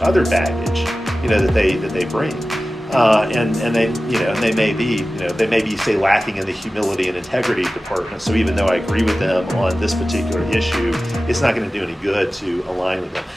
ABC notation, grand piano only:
X:1
M:4/4
L:1/8
Q:1/4=146
K:Ebm
V:1 name="Grand piano"
[B,B] F B B B,2 B, B | E, B, G G E,2 E, G | E, B, G G E,2 E, G | z8 |
z8 | B, E B B B,2 B, B | B, E B B B,2 B, B |]